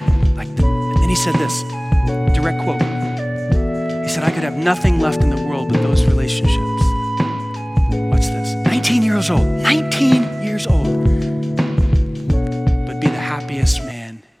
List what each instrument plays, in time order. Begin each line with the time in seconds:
Already playing: tine electric piano D3 A3 E4 F#4 B4, flute A5
0.07 kick, shaker
0.11 snare
0.22 kick, closed hi-hat, shaker
0.45 closed hi-hat, shaker
0.56 tine electric piano B2 B3 C#4, kick, closed hi-hat, shaker
0.61 tine electric piano A4 C#5, flute B5
0.66 tine electric piano D4
0.81 shaker
0.96 kick, closed hi-hat, shaker
1.19 shaker
1.32 snare, closed hi-hat, shaker
1.55 shaker
1.69 flute G#5, closed hi-hat, shaker
1.91 kick, shaker
2.03 tine electric piano B2 B3 D4, shaker
2.07 tine electric piano A4 C#5, flute F#5, closed hi-hat
2.27 kick, shaker
2.43 closed hi-hat, shaker
2.65 shaker
2.79 snare, closed hi-hat, shaker
3.00 snare, shaker
3.16 flute D5, closed hi-hat, shaker
3.38 shaker
3.49 tine electric piano E3 B3 F#4, kick, closed hi-hat, shaker
3.54 tine electric piano A4 D5, flute E5
3.74 shaker
3.89 closed hi-hat, shaker
4.11 shaker
4.25 flute F#5, snare, closed hi-hat, shaker
4.48 shaker
4.62 flute G#5, closed hi-hat, shaker
4.84 kick, shaker
4.96 tine electric piano E3 B3 F#4, shaker
5.00 tine electric piano A4 D5, flute A5, closed hi-hat
5.20 kick, shaker
5.36 closed hi-hat, shaker
5.58 shaker
5.68 tine electric piano A#2 A#3 D4, shaker
5.73 tine electric piano A4 C5, snare, closed hi-hat
5.93 kick, snare, shaker
6.08 kick, closed hi-hat, shaker
6.30 shaker
6.42 tine electric piano A2 A3 C#4, flute B5, kick, closed hi-hat, shaker
6.46 tine electric piano G#4 B4
6.66 shaker
6.81 kick, closed hi-hat, shaker
7.03 shaker
7.17 snare, closed hi-hat, shaker
7.39 shaker
7.54 flute G#5, closed hi-hat, shaker
7.76 kick, shaker
7.88 tine electric piano A2 A3 C#4, shaker
7.92 tine electric piano G#4 B4, flute F#5, closed hi-hat
8.13 kick, shaker
8.28 closed hi-hat, shaker
8.51 shaker
8.64 snare, closed hi-hat, shaker
8.86 snare, shaker
9.01 flute E5, closed hi-hat, shaker
9.23 shaker
9.34 tine electric piano D3 A3 E4, kick, closed hi-hat, shaker
9.39 tine electric piano F#4 B4
9.59 shaker
9.74 closed hi-hat, shaker
9.96 shaker
10.10 snare, closed hi-hat, shaker
10.32 shaker
10.47 closed hi-hat, shaker
10.69 kick, shaker
10.81 tine electric piano D3 A3 E4, closed hi-hat, shaker
10.86 tine electric piano F#4 B4
11.05 kick, shaker
11.20 closed hi-hat, shaker
11.43 closed hi-hat, shaker
11.57 snare, closed hi-hat, shaker
11.78 kick, snare, shaker
11.93 kick, closed hi-hat, shaker
12.15 closed hi-hat, shaker
12.27 tine electric piano B2 B3 D4, kick, closed hi-hat, shaker
12.32 tine electric piano A4 C#5, flute F#5
12.51 closed hi-hat, shaker
12.67 kick, closed hi-hat
12.89 shaker
13.02 snare, closed hi-hat, shaker
13.24 shaker
13.40 closed hi-hat
13.61 kick, shaker
13.73 flute F#5, shaker
13.78 flute E5, closed hi-hat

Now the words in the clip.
like the, and then he said this, direct quote. He said, I could have nothing left in the world but those relationships. Watch this. 19 years old, 19 years old, but be the happiest man